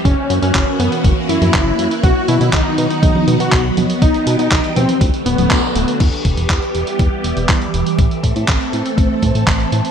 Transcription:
0.05 0.15 F#1 loud
0.05 2.02 E3 medium
0.05 2.02 A#3 medium
0.05 0.38 C#4 loud
0.05 2.02 C#4 medium
0.05 3.98 F#4 medium
0.05 kick loud
0.05 closed hi-hat medium
0.30 0.39 F#2 loud
0.30 closed hi-hat medium
0.42 0.52 F#2 loud
0.42 0.75 C#4 medium
0.42 closed hi-hat medium
0.55 0.64 F#1 loud
0.55 kick loud
0.55 clap loud
0.55 closed hi-hat medium
0.80 0.89 F#2 medium
0.80 1.01 B3 medium
0.80 closed hi-hat medium
0.92 closed hi-hat medium
1.04 1.14 F#1 medium
1.04 kick loud
1.04 closed hi-hat medium
1.29 1.38 F#2 medium
1.29 1.94 E4 medium
1.29 closed hi-hat medium
1.42 1.51 F#2 medium
1.42 closed hi-hat medium
1.42 high conga medium
1.54 1.73 F#1 loud
1.54 kick loud
1.54 clap loud
1.54 closed hi-hat medium
1.79 1.88 F#2 medium
1.79 closed hi-hat medium
1.91 closed hi-hat medium
2.03 2.13 B1 loud
2.03 4.00 D#3 medium
2.03 4.00 F#3 medium
2.03 4.98 B3 medium
2.03 2.25 F#4 loud
2.03 kick loud
2.03 closed hi-hat medium
2.28 2.38 B2 loud
2.28 2.50 E4 medium
2.28 closed hi-hat medium
2.41 2.50 B2 loud
2.41 closed hi-hat medium
2.53 2.62 B1 loud
2.53 2.86 D#4 loud
2.53 kick loud
2.53 clap loud
2.53 closed hi-hat medium
2.78 2.87 B2 medium
2.78 closed hi-hat medium
2.90 3.34 D#4 medium
2.90 closed hi-hat medium
3.03 3.12 B1 medium
3.03 kick loud
3.03 closed hi-hat medium
3.15 high conga medium
3.27 3.37 B2 medium
3.27 closed hi-hat medium
3.40 3.49 B2 medium
3.40 3.62 F#4 loud
3.40 closed hi-hat medium
3.52 3.71 B1 loud
3.52 kick loud
3.52 clap loud
3.52 closed hi-hat medium
3.77 3.86 B2 medium
3.77 closed hi-hat medium
3.77 high conga medium
3.90 closed hi-hat medium
4.02 4.11 B1 loud
4.02 5.00 E3 medium
4.02 5.00 G3 medium
4.02 4.35 D#4 medium
4.02 5.00 G4 medium
4.02 kick loud
4.02 closed hi-hat medium
4.14 closed hi-hat soft
4.27 4.36 B2 loud
4.27 closed hi-hat medium
4.39 4.48 B2 loud
4.39 4.72 D#4 loud
4.39 closed hi-hat medium
4.51 4.61 B1 loud
4.51 kick loud
4.51 clap loud
4.51 closed hi-hat medium
4.64 closed hi-hat soft
4.76 4.86 B2 medium
4.76 4.98 C4 loud
4.76 closed hi-hat medium
4.76 high conga medium
4.89 closed hi-hat medium
5.01 5.10 D2 medium
5.01 5.99 D3 medium
5.01 5.99 F#3 medium
5.01 5.99 A3 medium
5.01 5.99 F#4 medium
5.01 kick loud
5.01 closed hi-hat medium
5.14 closed hi-hat soft
5.26 5.35 D1 medium
5.26 5.90 B3 loud
5.26 closed hi-hat medium
5.38 5.48 D1 medium
5.38 closed hi-hat medium
5.38 high conga medium
5.51 5.60 D2 loud
5.51 kick loud
5.51 clap loud
5.51 closed hi-hat medium
5.75 5.85 D1 medium
5.75 closed hi-hat medium
5.88 closed hi-hat medium
6.00 6.10 E2 loud
6.00 9.91 E3 medium
6.00 7.97 G3 medium
6.00 7.97 B3 medium
6.00 7.97 G4 medium
6.00 kick loud
6.00 closed hi-hat medium
6.00 crash medium
6.13 closed hi-hat soft
6.25 6.34 E1 loud
6.25 kick medium
6.25 closed hi-hat medium
6.37 6.47 E1 loud
6.37 closed hi-hat medium
6.50 6.59 E2 medium
6.50 kick loud
6.50 clap loud
6.50 closed hi-hat medium
6.62 closed hi-hat soft
6.75 6.84 E1 medium
6.75 closed hi-hat medium
6.87 closed hi-hat medium
6.99 7.09 E2 medium
6.99 kick loud
6.99 closed hi-hat medium
7.24 7.34 E1 medium
7.24 closed hi-hat medium
7.37 7.46 E1 medium
7.37 closed hi-hat medium
7.49 7.68 E2 medium
7.49 kick loud
7.49 clap loud
7.49 closed hi-hat medium
7.62 closed hi-hat soft
7.74 7.83 E1 medium
7.74 closed hi-hat medium
7.86 closed hi-hat medium
7.99 8.08 A1 loud
7.99 9.91 A3 medium
7.99 9.91 C4 medium
7.99 9.91 A4 medium
7.99 kick loud
7.99 closed hi-hat medium
8.11 closed hi-hat soft
8.23 8.33 A2 medium
8.23 kick medium
8.23 closed hi-hat medium
8.36 8.45 A2 loud
8.36 closed hi-hat medium
8.48 8.58 A1 medium
8.48 kick loud
8.48 clap loud
8.48 closed hi-hat medium
8.61 closed hi-hat soft
8.73 8.82 A2 medium
8.73 closed hi-hat medium
8.86 closed hi-hat soft
8.98 9.07 A1 medium
8.98 kick loud
8.98 closed hi-hat medium
9.23 9.32 A2 medium
9.23 kick medium
9.23 closed hi-hat medium
9.35 9.44 A2 medium
9.35 closed hi-hat medium
9.47 9.66 A1 medium
9.47 kick loud
9.47 clap loud
9.47 closed hi-hat medium
9.60 closed hi-hat soft
9.72 9.81 A2 medium
9.72 closed hi-hat medium
9.85 closed hi-hat medium

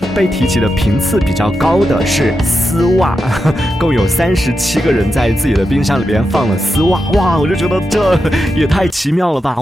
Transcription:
0.00 0.19 F#1 medium
0.00 2.40 F#3 medium
0.00 0.80 C#4 medium
0.00 1.20 D#4 medium
0.00 snare loud
0.00 tambourine loud
0.41 0.77 F#1 loud
0.41 3.58 A#4 medium
0.41 floor tom medium
0.41 tambourine medium
0.81 1.17 F#1 loud
0.81 1.60 C#4 medium
0.81 kick medium
0.81 floor tom medium
0.81 tambourine medium
1.21 1.56 F#1 medium
1.21 1.99 D#4 medium
1.21 kick medium
1.61 1.96 F#1 medium
1.61 2.48 C#4 medium
1.61 snare medium
1.80 snare medium
2.00 2.35 F#1 medium
2.00 2.48 D#4 medium
2.00 snare medium
2.20 snare medium
2.39 3.34 A#1 medium
2.39 5.55 A#2 medium
2.39 kick loud
2.39 floor tom loud
2.39 tambourine medium
2.79 3.98 A#3 medium
2.79 tambourine medium
2.98 floor tom medium
3.18 4.37 D4 medium
3.18 snare loud
3.18 tambourine loud
3.58 3.93 A#1 loud
3.58 5.64 A4 medium
3.58 floor tom medium
3.58 tambourine medium
3.98 4.33 A#1 loud
3.98 4.77 A#3 medium
3.98 floor tom medium
3.98 tambourine medium
4.37 4.72 A#1 loud
4.37 5.16 D4 medium
4.37 kick medium
4.76 5.12 A#1 medium
4.76 5.95 A#3 medium
4.76 snare loud
4.76 tambourine loud
4.97 floor tom medium
5.17 5.55 A#1 medium
5.17 6.35 D4 medium
5.17 floor tom medium
5.17 tambourine medium
5.55 6.50 G1 medium
5.55 8.71 G2 medium
5.55 kick loud
5.55 floor tom loud
5.55 tambourine medium
5.95 7.13 A#3 medium
5.95 tambourine medium
6.15 floor tom medium
6.35 7.54 D4 medium
6.35 snare loud
6.35 tambourine loud
6.74 7.09 G1 loud
6.74 8.80 G4 medium
6.74 floor tom medium
6.74 tambourine medium
7.13 7.48 G1 loud
7.13 7.92 A#3 medium
7.13 kick loud
7.13 floor tom medium
7.13 tambourine medium
7.53 7.88 G1 loud
7.53 8.32 D4 medium
7.92 8.28 G1 medium
7.92 8.80 A#3 medium
7.92 snare loud
7.92 tambourine medium
8.13 floor tom medium
8.32 8.67 G1 loud
8.32 8.90 D4 medium
8.32 floor tom medium
8.32 tambourine medium
8.71 8.90 F1 loud
8.71 8.90 F3 medium
8.71 kick loud
8.71 floor tom loud
8.71 tambourine medium

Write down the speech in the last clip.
被提起的频次比较高的是丝袜，共有三十七个人在自己的冰箱里边放了丝袜。哇，我就觉得这也太奇妙了吧！